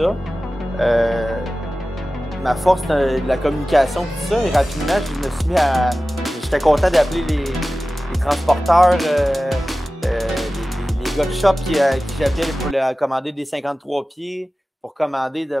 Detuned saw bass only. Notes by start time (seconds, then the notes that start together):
Already playing: F#1
4.55 E1
6.43 G1
6.60 E1
7.29 E1
9.17 G1
9.52 E1
10.03 F#1
11.92 A1
12.09 F#1
12.57 F1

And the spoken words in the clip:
ça. Euh, ma force, c'est la communication, tout ça. Et rapidement, je me suis mis à. J'étais content d'appeler les, transporteurs, les, gars de shop qui, qui j'appelais pour commander des 53 pieds, pour commander de,